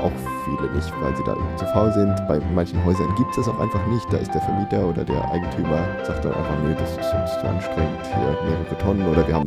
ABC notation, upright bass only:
X:1
M:4/4
L:1/8
Q:"Swing" 1/4=178
K:C
V:1 name="Upright bass" clef=bass
C,, z D,, z E,, z C,, z | E,, z F,, z G,, z E,, z | F,, z G,, z A,, z F,, z | G,, z G,,, z A,,, z B,,, z |
C,, z G,,, z D,, z C,, z | E,, z F,, z G,, z E,, z | G,, z F,, z E,, z D,, z |]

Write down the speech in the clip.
auch viele nicht, weil sie da irgendwie zu faul sind. Bei manchen Häusern gibt es das auch einfach nicht. Da ist der Vermieter oder der Eigentümer, sagt dann einfach, nee, das ist uns zu anstrengend, hier mehrere Tonnen oder wir haben